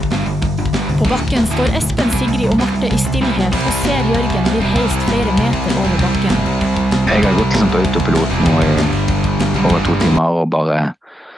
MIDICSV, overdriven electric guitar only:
0, 0, Header, 1, 2, 480
1, 0, Start_track
1, 0, Tempo, 309598
1, 1611, Time_signature, 4, 2, 24, 8
1, 15791, End_track
2, 0, Start_track
2, 0, Title_t, "Overdriven electric guitar"
2, 0, Program_c, 0, 29
2, 170, Note_on_c, 0, 43, 86
2, 186, Note_on_c, 0, 55, 98
2, 187, Note_on_c, 0, 50, 89
2, 393, Note_off_c, 0, 43, 0
2, 396, Note_off_c, 0, 50, 0
2, 401, Note_off_c, 0, 55, 0
2, 411, Note_on_c, 0, 43, 84
2, 415, Note_on_c, 0, 50, 87
2, 625, Note_off_c, 0, 43, 0
2, 627, Note_off_c, 0, 50, 0
2, 652, Note_on_c, 0, 43, 80
2, 656, Note_on_c, 0, 50, 81
2, 866, Note_off_c, 0, 43, 0
2, 868, Note_off_c, 0, 50, 0
2, 911, Note_on_c, 0, 43, 72
2, 916, Note_on_c, 0, 50, 83
2, 1116, Note_off_c, 0, 43, 0
2, 1118, Note_off_c, 0, 50, 0
2, 1138, Note_on_c, 0, 43, 111
2, 1146, Note_on_c, 0, 50, 98
2, 1154, Note_on_c, 0, 55, 117
2, 1360, Note_off_c, 0, 43, 0
2, 1364, Note_off_c, 0, 50, 0
2, 1368, Note_off_c, 0, 55, 0
2, 1386, Note_on_c, 0, 43, 83
2, 1387, Note_on_c, 0, 50, 81
2, 1594, Note_off_c, 0, 43, 0
2, 1595, Note_off_c, 0, 50, 0
2, 1622, Note_on_c, 0, 38, 82
2, 1629, Note_on_c, 0, 45, 96
2, 1637, Note_on_c, 0, 50, 98
2, 1833, Note_off_c, 0, 38, 0
2, 1840, Note_off_c, 0, 45, 0
2, 1850, Note_off_c, 0, 50, 0
2, 1851, Note_on_c, 0, 38, 71
2, 1858, Note_on_c, 0, 45, 74
2, 2068, Note_off_c, 0, 38, 0
2, 2072, Note_off_c, 0, 45, 0
2, 2089, Note_on_c, 0, 38, 84
2, 2090, Note_on_c, 0, 45, 93
2, 2300, Note_off_c, 0, 38, 0
2, 2308, Note_off_c, 0, 45, 0
2, 2319, Note_on_c, 0, 38, 95
2, 2331, Note_on_c, 0, 45, 100
2, 2338, Note_on_c, 0, 50, 113
2, 2553, Note_off_c, 0, 38, 0
2, 2559, Note_off_c, 0, 45, 0
2, 2562, Note_off_c, 0, 50, 0
2, 2576, Note_on_c, 0, 38, 74
2, 2578, Note_on_c, 0, 45, 87
2, 2792, Note_off_c, 0, 38, 0
2, 2793, Note_off_c, 0, 45, 0
2, 2819, Note_on_c, 0, 38, 73
2, 2823, Note_on_c, 0, 45, 77
2, 3034, Note_off_c, 0, 38, 0
2, 3036, Note_off_c, 0, 45, 0
2, 3075, Note_on_c, 0, 38, 100
2, 3082, Note_on_c, 0, 45, 94
2, 3082, Note_on_c, 0, 50, 92
2, 3292, Note_off_c, 0, 38, 0
2, 3295, Note_off_c, 0, 45, 0
2, 3295, Note_off_c, 0, 50, 0
2, 3299, Note_on_c, 0, 48, 85
2, 3309, Note_on_c, 0, 55, 99
2, 3318, Note_on_c, 0, 60, 101
2, 3518, Note_off_c, 0, 48, 0
2, 3524, Note_off_c, 0, 55, 0
2, 3533, Note_off_c, 0, 60, 0
2, 3537, Note_on_c, 0, 48, 74
2, 3543, Note_on_c, 0, 55, 83
2, 3754, Note_off_c, 0, 48, 0
2, 3757, Note_off_c, 0, 55, 0
2, 3777, Note_on_c, 0, 48, 67
2, 3781, Note_on_c, 0, 55, 79
2, 3987, Note_off_c, 0, 48, 0
2, 3996, Note_off_c, 0, 55, 0
2, 4005, Note_on_c, 0, 48, 93
2, 4014, Note_on_c, 0, 55, 95
2, 4027, Note_on_c, 0, 60, 105
2, 4224, Note_off_c, 0, 48, 0
2, 4224, Note_off_c, 0, 55, 0
2, 4243, Note_on_c, 0, 48, 81
2, 4243, Note_on_c, 0, 55, 80
2, 4249, Note_off_c, 0, 60, 0
2, 4467, Note_off_c, 0, 48, 0
2, 4467, Note_off_c, 0, 55, 0
2, 4491, Note_on_c, 0, 48, 82
2, 4497, Note_on_c, 0, 55, 84
2, 4711, Note_off_c, 0, 48, 0
2, 4715, Note_off_c, 0, 55, 0
2, 4746, Note_on_c, 0, 48, 71
2, 4751, Note_on_c, 0, 55, 63
2, 4953, Note_off_c, 0, 48, 0
2, 4961, Note_off_c, 0, 55, 0
2, 4972, Note_on_c, 0, 48, 89
2, 4982, Note_on_c, 0, 55, 97
2, 4986, Note_on_c, 0, 60, 100
2, 5201, Note_off_c, 0, 48, 0
2, 5206, Note_off_c, 0, 55, 0
2, 5208, Note_off_c, 0, 60, 0
2, 5221, Note_on_c, 0, 48, 66
2, 5227, Note_on_c, 0, 55, 83
2, 5436, Note_off_c, 0, 48, 0
2, 5439, Note_off_c, 0, 55, 0
2, 5459, Note_on_c, 0, 48, 88
2, 5480, Note_on_c, 0, 55, 87
2, 5495, Note_on_c, 0, 60, 102
2, 7129, Note_off_c, 0, 60, 0
2, 7135, Note_on_c, 0, 60, 91
2, 7157, Note_off_c, 0, 55, 0
2, 7163, Note_on_c, 0, 55, 91
2, 7168, Note_off_c, 0, 48, 0
2, 7175, Note_on_c, 0, 48, 74
2, 7362, Note_off_c, 0, 48, 0
2, 7368, Note_on_c, 0, 48, 92
2, 7385, Note_off_c, 0, 55, 0
2, 7392, Note_on_c, 0, 55, 102
2, 7404, Note_off_c, 0, 60, 0
2, 7410, Note_on_c, 0, 60, 95
2, 9031, Note_off_c, 0, 60, 0
2, 9038, Note_on_c, 0, 60, 94
2, 9049, Note_off_c, 0, 55, 0
2, 9055, Note_on_c, 0, 55, 81
2, 9064, Note_off_c, 0, 48, 0
2, 9071, Note_on_c, 0, 48, 65
2, 9261, Note_off_c, 0, 48, 0
2, 9267, Note_on_c, 0, 48, 90
2, 9288, Note_off_c, 0, 55, 0
2, 9294, Note_on_c, 0, 55, 110
2, 9305, Note_off_c, 0, 60, 0
2, 9311, Note_on_c, 0, 60, 95
2, 10930, Note_off_c, 0, 60, 0
2, 10939, Note_off_c, 0, 48, 0
2, 10949, Note_on_c, 0, 60, 98
2, 10967, Note_off_c, 0, 55, 0
2, 10974, Note_on_c, 0, 55, 75
2, 10987, Note_on_c, 0, 48, 78
2, 11170, Note_off_c, 0, 48, 0
2, 11182, Note_off_c, 0, 60, 0
2, 11188, Note_on_c, 0, 48, 86
2, 11200, Note_off_c, 0, 55, 0
2, 11206, Note_on_c, 0, 55, 88
2, 11227, Note_on_c, 0, 60, 108
2, 12855, Note_off_c, 0, 60, 0
2, 12858, Note_off_c, 0, 48, 0
2, 12873, Note_on_c, 0, 60, 98
2, 12887, Note_off_c, 0, 55, 0
2, 12893, Note_on_c, 0, 55, 89
2, 12912, Note_on_c, 0, 48, 78
2, 13102, Note_off_c, 0, 60, 0
2, 13107, Note_off_c, 0, 48, 0
2, 13113, Note_on_c, 0, 43, 91
2, 13129, Note_off_c, 0, 55, 0
2, 13135, Note_on_c, 0, 50, 109
2, 13151, Note_on_c, 0, 55, 103
2, 14791, Note_off_c, 0, 50, 0
2, 14797, Note_off_c, 0, 55, 0
2, 14803, Note_on_c, 0, 55, 98
2, 14826, Note_on_c, 0, 50, 84
2, 14827, Note_off_c, 0, 43, 0
2, 14834, Note_on_c, 0, 43, 85
2, 15032, Note_off_c, 0, 43, 0
2, 15037, Note_off_c, 0, 50, 0
2, 15038, Note_on_c, 0, 43, 93
2, 15063, Note_on_c, 0, 50, 101
2, 15074, Note_off_c, 0, 55, 0
2, 15080, Note_on_c, 0, 55, 101
2, 15791, Note_off_c, 0, 43, 0
2, 15791, Note_off_c, 0, 50, 0
2, 15791, Note_off_c, 0, 55, 0
2, 15791, End_track
0, 0, End_of_file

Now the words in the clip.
På bakken står Espen, Sigrid og Marte i stillhet og ser Jørgen blir heist flere meter over bakken. Jeg har gått liksom på autopilot nå i over to timer og bare